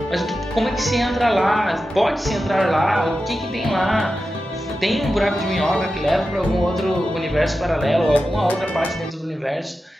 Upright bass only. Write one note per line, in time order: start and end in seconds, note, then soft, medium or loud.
0.00 0.24 D2 medium
0.33 0.63 G1 medium
0.68 0.83 G1 medium
0.85 1.00 G1 loud
1.03 1.11 D2 medium
1.12 1.63 D2 medium
1.72 2.02 G1 medium
2.07 2.22 G1 medium
2.25 2.40 C2 loud
2.43 2.50 G2 medium
2.51 3.03 G2 medium
3.12 3.42 C2 medium
3.47 3.62 C2 medium
3.65 3.80 C2 medium
3.82 3.90 G2 medium
3.91 4.42 G2 medium
4.52 4.81 C2 medium
4.87 5.01 C2 medium
5.05 5.19 G1 medium
5.23 5.29 D2 medium
5.31 5.82 D2 medium
5.92 6.21 G1 medium
6.26 6.41 G1 medium
6.43 6.58 A1 medium
6.60 6.67 E2 medium
6.69 7.20 E2 medium
7.29 7.59 A1 medium
7.64 7.79 A1 medium
7.81 8.03 A1 medium
8.07 8.35 A1 medium
8.33 8.56 A2 medium
8.60 8.89 E2 medium
8.94 9.09 A2 medium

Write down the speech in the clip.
Mas o que, como é que se entra lá? Pode se entrar lá? O que que tem lá? Tem um buraco de minhoca que leva para algum outro universo paralelo, alguma outra parte dentro do universo?